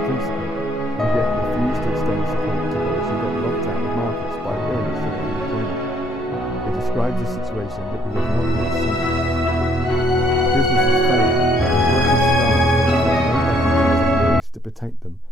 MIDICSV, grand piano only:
0, 0, Header, 1, 2, 480
1, 0, Start_track
1, 0, Key_signature, 4, "major"
1, 0, Tempo, 869565
1, 558, Time_signature, 4, 2, 24, 8
1, 2478, Tempo, 913242
1, 4398, Tempo, 862069
1, 7882, End_track
2, 0, Start_track
2, 0, Title_t, "Grand piano"
2, 0, Program_c, 0, 0
2, 0, Control_c, 0, 64, 127
2, 0, Note_on_c, 0, 44, 49
2, 0, Note_on_c, 0, 56, 43
2, 0, Note_on_c, 0, 68, 47
2, 0, Note_on_c, 0, 71, 37
2, 0, Note_on_c, 0, 73, 45
2, 0, Note_on_c, 0, 76, 71
2, 0, Note_on_c, 0, 78, 75
2, 78, Note_off_c, 0, 73, 0
2, 78, Note_on_c, 0, 73, 42
2, 151, Note_off_c, 0, 68, 0
2, 195, Note_off_c, 0, 71, 0
2, 195, Note_on_c, 0, 71, 40
2, 269, Note_off_c, 0, 73, 0
2, 291, Note_off_c, 0, 76, 0
2, 315, Note_on_c, 0, 73, 42
2, 316, Note_off_c, 0, 71, 0
2, 434, Note_on_c, 0, 68, 43
2, 508, Note_off_c, 0, 73, 0
2, 549, Note_on_c, 0, 75, 91
2, 556, Note_off_c, 0, 68, 0
2, 558, Note_on_c, 0, 35, 55
2, 567, Control_c, 0, 64, 0
2, 570, Note_off_c, 0, 44, 0
2, 573, Note_off_c, 0, 56, 0
2, 573, Note_off_c, 0, 78, 0
2, 654, Control_c, 0, 64, 127
2, 677, Note_on_c, 0, 56, 46
2, 790, Note_on_c, 0, 71, 49
2, 869, Note_off_c, 0, 56, 0
2, 915, Note_on_c, 0, 68, 43
2, 986, Note_off_c, 0, 71, 0
2, 1037, Note_on_c, 0, 71, 45
2, 1108, Note_off_c, 0, 68, 0
2, 1151, Note_off_c, 0, 75, 0
2, 1160, Note_on_c, 0, 75, 38
2, 1229, Note_off_c, 0, 71, 0
2, 1276, Note_on_c, 0, 71, 46
2, 1279, Note_off_c, 0, 75, 0
2, 1405, Note_on_c, 0, 68, 41
2, 1469, Note_off_c, 0, 71, 0
2, 1496, Note_off_c, 0, 35, 0
2, 1520, Note_on_c, 0, 47, 45
2, 1521, Note_on_c, 0, 76, 66
2, 1593, Note_off_c, 0, 68, 0
2, 1644, Note_on_c, 0, 56, 43
2, 1710, Note_off_c, 0, 47, 0
2, 1752, Note_off_c, 0, 76, 0
2, 1761, Note_on_c, 0, 76, 43
2, 1832, Note_off_c, 0, 56, 0
2, 1885, Note_on_c, 0, 68, 43
2, 1950, Note_off_c, 0, 76, 0
2, 2002, Note_on_c, 0, 76, 41
2, 2072, Note_off_c, 0, 68, 0
2, 2122, Note_on_c, 0, 75, 36
2, 2191, Note_off_c, 0, 76, 0
2, 2239, Note_off_c, 0, 75, 0
2, 2239, Note_on_c, 0, 76, 38
2, 2358, Note_on_c, 0, 68, 39
2, 2432, Note_off_c, 0, 76, 0
2, 2479, Note_on_c, 0, 75, 66
2, 2480, Note_off_c, 0, 68, 0
2, 2489, Note_on_c, 0, 33, 53
2, 2490, Control_c, 0, 64, 0
2, 2575, Control_c, 0, 64, 127
2, 2607, Note_on_c, 0, 57, 42
2, 2721, Note_on_c, 0, 78, 41
2, 2789, Note_off_c, 0, 57, 0
2, 2844, Note_on_c, 0, 66, 36
2, 2906, Note_off_c, 0, 78, 0
2, 2928, Note_off_c, 0, 75, 0
2, 2956, Note_on_c, 0, 73, 57
2, 2963, Note_on_c, 0, 76, 38
2, 3027, Note_off_c, 0, 66, 0
2, 3082, Note_on_c, 0, 75, 31
2, 3149, Note_off_c, 0, 76, 0
2, 3197, Note_off_c, 0, 75, 0
2, 3200, Note_on_c, 0, 76, 42
2, 3323, Note_on_c, 0, 66, 35
2, 3393, Note_off_c, 0, 76, 0
2, 3420, Note_off_c, 0, 73, 0
2, 3421, Note_off_c, 0, 33, 0
2, 3437, Note_on_c, 0, 35, 46
2, 3442, Note_off_c, 0, 66, 0
2, 3446, Note_on_c, 0, 78, 59
2, 3448, Control_c, 0, 64, 0
2, 3537, Control_c, 0, 64, 127
2, 3559, Note_on_c, 0, 54, 35
2, 3679, Note_on_c, 0, 75, 36
2, 3754, Note_off_c, 0, 54, 0
2, 3798, Note_on_c, 0, 66, 35
2, 3873, Note_off_c, 0, 75, 0
2, 3924, Note_on_c, 0, 75, 38
2, 3992, Note_off_c, 0, 66, 0
2, 4046, Note_on_c, 0, 73, 31
2, 4115, Note_off_c, 0, 75, 0
2, 4146, Note_off_c, 0, 78, 0
2, 4164, Note_off_c, 0, 73, 0
2, 4167, Note_on_c, 0, 75, 32
2, 4287, Note_on_c, 0, 66, 33
2, 4354, Note_off_c, 0, 75, 0
2, 4377, Note_off_c, 0, 35, 0
2, 4401, Note_off_c, 0, 66, 0
2, 4406, Note_on_c, 0, 40, 58
2, 4409, Control_c, 0, 64, 0
2, 4495, Control_c, 0, 64, 127
2, 4562, Note_on_c, 0, 54, 46
2, 4733, Note_on_c, 0, 71, 50
2, 4821, Note_off_c, 0, 54, 0
2, 4887, Note_on_c, 0, 66, 51
2, 4987, Note_off_c, 0, 71, 0
2, 5050, Note_on_c, 0, 76, 43
2, 5143, Note_off_c, 0, 66, 0
2, 5212, Note_on_c, 0, 66, 52
2, 5304, Note_off_c, 0, 76, 0
2, 5349, Note_off_c, 0, 40, 0
2, 5363, Note_on_c, 0, 47, 51
2, 5465, Note_off_c, 0, 66, 0
2, 5526, Note_on_c, 0, 54, 44
2, 5622, Note_off_c, 0, 47, 0
2, 5690, Note_on_c, 0, 71, 50
2, 5784, Note_off_c, 0, 54, 0
2, 5848, Note_on_c, 0, 66, 54
2, 5946, Note_off_c, 0, 71, 0
2, 6013, Note_on_c, 0, 64, 59
2, 6104, Note_off_c, 0, 66, 0
2, 6186, Note_on_c, 0, 66, 46
2, 6268, Note_off_c, 0, 64, 0
2, 6335, Note_on_c, 0, 40, 67
2, 6338, Note_off_c, 0, 66, 0
2, 6341, Control_c, 0, 64, 0
2, 6421, Control_c, 0, 64, 127
2, 6502, Note_on_c, 0, 56, 52
2, 6661, Note_on_c, 0, 73, 57
2, 6754, Note_off_c, 0, 56, 0
2, 6817, Note_on_c, 0, 68, 54
2, 6913, Note_off_c, 0, 73, 0
2, 6985, Note_on_c, 0, 73, 58
2, 7070, Note_off_c, 0, 68, 0
2, 7141, Note_on_c, 0, 68, 65
2, 7233, Note_off_c, 0, 73, 0
2, 7270, Note_off_c, 0, 40, 0
2, 7294, Note_on_c, 0, 40, 67
2, 7389, Note_off_c, 0, 68, 0
2, 7463, Note_on_c, 0, 56, 54
2, 7615, Note_on_c, 0, 73, 56
2, 7707, Note_off_c, 0, 56, 0
2, 7776, Note_on_c, 0, 68, 61
2, 7862, Note_off_c, 0, 73, 0
2, 7882, Note_off_c, 0, 40, 0
2, 7882, Note_off_c, 0, 68, 0
2, 7882, End_track
0, 0, End_of_file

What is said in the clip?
principle and yet refuse to extend support to those who get locked out of markets by illness or unemployment. It describes a situation that we have not yet seen. Businesses fail and workers starve because there are no mechanisms in place to protect them